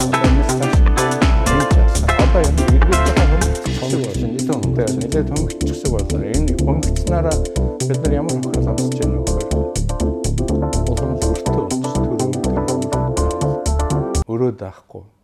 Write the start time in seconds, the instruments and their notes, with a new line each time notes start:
0.00 analog synth bass C3, open hi-hat, shaker
0.13 clean electric guitar E4 A4 B4 E5, cross-stick, closed hi-hat, shaker
0.24 analog synth bass C2, grand piano B3 D4 E4 A4, kick, snare, closed hi-hat, shaker
0.49 analog synth bass C3, open hi-hat, shaker
0.62 grand piano B3 D4 E4 G4, closed hi-hat, shaker
0.73 analog synth bass C2, kick, closed hi-hat, shaker
0.86 muted clean electric guitar stroke
0.97 analog synth bass C3, grand piano B3 D4 E4 A4, clean electric guitar E4 A4 B4 D5, open hi-hat, shaker
1.11 closed hi-hat, shaker
1.22 analog synth bass C2, clean electric guitar E4 A4 B4 E5, kick, snare, closed hi-hat, shaker
1.35 grand piano C4 E4 F4 A4
1.46 analog synth bass D1, clean electric guitar F4 C5 D5, open hi-hat, shaker
1.60 cross-stick, closed hi-hat, shaker
1.70 analog synth bass D2, grand piano C4 E4 F4 A4, kick, closed hi-hat, shaker
1.95 analog synth bass D1, open hi-hat, shaker
2.08 clean electric guitar F4 C5 E5, cross-stick, closed hi-hat, shaker
2.19 analog synth bass D2, grand piano C4 E4 F4 A4, kick, snare, closed hi-hat, shaker
2.44 analog synth bass D1, open hi-hat, shaker
2.57 grand piano C4 E4 F4 G4, closed hi-hat, shaker
2.68 analog synth bass D2, grand piano E4 F4, kick, closed hi-hat, shaker
2.82 analog synth bass D1, muted clean electric guitar stroke, cross-stick
2.92 analog synth bass D1, grand piano C4 F4 A4 E5, clean electric guitar F4 C5 E5, open hi-hat, shaker
3.06 snare, closed hi-hat, shaker
3.17 analog synth bass D2, clean electric guitar F4 C5 F5, kick, snare, closed hi-hat, shaker
3.30 grand piano C4 F4 A4
3.41 analog synth bass D1, cross-stick, open hi-hat, shaker
3.55 closed hi-hat, shaker
3.65 analog synth bass C2, grand piano B3 D4 E4, clean electric guitar E4 A4 B4 D5, closed hi-hat, crash
3.90 analog synth bass C3, open hi-hat
4.03 clean electric guitar E4 A4 B4 D5, closed hi-hat
4.14 analog synth bass C2, grand piano B3 D4 E4 A4, closed hi-hat
4.39 analog synth bass C3, muted clean electric guitar stroke, open hi-hat
4.52 grand piano B3 D4 E4 G4, closed hi-hat
4.62 analog synth bass C2, grand piano B3 D4 E4 A4, muted clean electric guitar stroke, closed hi-hat
4.77 clean electric guitar E4 A4 B4 E5
4.87 analog synth bass C3, grand piano B3 D4 E4 A4, open hi-hat
5.01 closed hi-hat
5.12 analog synth bass C2, clean electric guitar E4 A4 B4 D5, closed hi-hat
5.25 grand piano C4 E4 F4 A4
5.36 analog synth bass D1, clean electric guitar D4 F4 C5, open hi-hat
5.50 closed hi-hat
5.61 analog synth bass D2, grand piano C4 E4 F4 A4, closed hi-hat
5.85 analog synth bass D1, open hi-hat
5.99 clean electric guitar D4 F4 G4, closed hi-hat
6.10 analog synth bass D2, grand piano C4 E4 F4 A4, closed hi-hat
6.34 analog synth bass D1, muted clean electric guitar stroke, open hi-hat
6.47 grand piano C4 E4 F4 G4, closed hi-hat
6.58 analog synth bass D2, grand piano C4 E4 F4 A4, muted clean electric guitar stroke, closed hi-hat
6.72 clean electric guitar D4 F4 A4
6.83 analog synth bass D1, grand piano C4 F4 A4 E5, open hi-hat
6.96 closed hi-hat
7.07 analog synth bass D2, clean electric guitar D4 F4 C5, closed hi-hat
7.21 grand piano C4 F4 A4 E5
7.31 analog synth bass D1, clean electric guitar D4 F4 C5, open hi-hat
7.45 closed hi-hat
7.56 analog synth bass C2, grand piano B3 D4 E4 A4, clean electric guitar D4 E4 A4 B4, closed hi-hat
7.80 analog synth bass C3, open hi-hat
7.94 clean electric guitar D4 E4 A4 B4, closed hi-hat
8.05 analog synth bass C2, grand piano B3 D4 E4 A4, closed hi-hat
8.29 analog synth bass C3, muted clean electric guitar stroke, open hi-hat
8.43 grand piano B3 D4 E4 G4, closed hi-hat
8.53 analog synth bass C2, grand piano B3 D4 E4 A4, muted clean electric guitar stroke, closed hi-hat
8.67 clean electric guitar D4 E4 A4 B4
8.78 analog synth bass C3, grand piano B3 D4 E4 A4, open hi-hat
8.92 closed hi-hat
9.02 analog synth bass C2, clean electric guitar D4 E4 A4 D5, closed hi-hat
9.16 grand piano C4 E4 F4 A4
9.27 analog synth bass D1, clean electric guitar D4 F4 C5, open hi-hat
9.40 closed hi-hat
9.51 analog synth bass D2, grand piano C4 E4 F4 A4, closed hi-hat
9.76 analog synth bass D1, open hi-hat
9.89 clean electric guitar D4 F4 C5, closed hi-hat
10.00 analog synth bass D2, grand piano C4 E4 F4 A4, closed hi-hat
10.24 analog synth bass D1, muted clean electric guitar stroke, open hi-hat
10.38 grand piano C4 E4 F4 G4, closed hi-hat
10.48 analog synth bass D2, grand piano C4 E4 F4 A4, muted clean electric guitar stroke, closed hi-hat
10.62 clean electric guitar D4 F4 A4
10.73 analog synth bass D1, grand piano C4 F4 A4 E5, open hi-hat
10.87 closed hi-hat
10.97 analog synth bass D2, clean electric guitar D4 F4 C5, closed hi-hat
11.11 grand piano C4 F4 A4 E5
11.22 analog synth bass D1, clean electric guitar D4 F4 C5, open hi-hat
11.35 closed hi-hat
11.46 analog synth bass C2, grand piano B3 D4 E4 A4, clean electric guitar D4 E4 A4 B4, closed hi-hat
11.71 analog synth bass C3, open hi-hat
11.84 clean electric guitar D4 E4 A4 B4, closed hi-hat
11.95 analog synth bass C2, horn section E3 E4, grand piano B3 D4 E4 A4, closed hi-hat
12.19 analog synth bass C3, muted clean electric guitar stroke, open hi-hat
12.33 grand piano B3 D4 E4 G4, closed hi-hat
12.43 analog synth bass C2, grand piano B3 D4 E4 A4, muted clean electric guitar stroke, closed hi-hat
12.57 clean electric guitar D4 E4 A4 B4
12.68 analog synth bass C3, grand piano D4 E4 A4, open hi-hat
12.82 closed hi-hat
12.92 analog synth bass C2, clean electric guitar D4 E4 A4 B4, closed hi-hat
13.06 grand piano C4 E4 F4 A4
13.17 analog synth bass D1, clean electric guitar D4 F4 C5, open hi-hat
13.31 closed hi-hat
13.41 analog synth bass D2, grand piano C4 E4 F4 A4, closed hi-hat
13.66 analog synth bass D1, horn section A3 A4, open hi-hat
13.79 clean electric guitar D4 F4 D5, closed hi-hat
13.90 analog synth bass D2, horn section G3 G4, grand piano C4 E4 F4 A4, closed hi-hat
14.14 analog synth bass D1, muted clean electric guitar stroke, open hi-hat